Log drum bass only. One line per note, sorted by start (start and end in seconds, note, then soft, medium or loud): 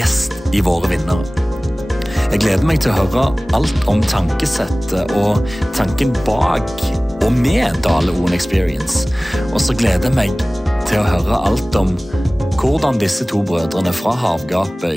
0.04 0.40 A#1 loud
0.45 0.78 A#1 loud
0.84 1.19 A1 loud
1.37 1.83 A#1 loud
1.90 2.13 G#1 loud
2.16 2.52 A#1 loud
2.58 2.91 A#1 loud
2.96 3.19 A#1 loud
3.23 3.35 G#1 loud
3.49 3.62 A#1 loud
3.64 3.74 A1 medium
3.76 3.88 A#1 loud
4.02 4.15 A#1 medium
4.17 4.27 G#1 medium
4.29 4.64 A1 loud
4.70 5.10 A1 medium
5.09 5.44 G1 medium
5.62 6.07 A1 loud
6.15 6.38 G1 medium
6.41 6.77 A1 loud
6.83 7.16 A1 loud
7.21 7.44 A1 loud
7.48 7.83 G1 loud
7.89 8.29 C2 medium
8.27 8.50 A#1 loud
8.54 8.89 A#1 loud
8.95 9.28 A#1 loud
9.33 9.69 A1 medium
9.86 10.32 A#1 loud
10.39 10.62 A1 loud
10.66 11.01 A#1 loud
11.07 11.40 A#1 loud
11.46 11.69 A#1 loud
11.72 12.08 G#1 loud
12.13 12.24 A#1 loud
12.25 12.38 G#1 loud
12.52 12.64 A#1 medium
12.67 12.77 A#1 medium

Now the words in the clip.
gjest i Våre vinnere. Jeg gleder meg til å høre alt om tankesettet og tanken bak og med Dale Oen Experience. Og så gleder jeg meg til å høre alt om hvordan disse to brødrene fra havgapet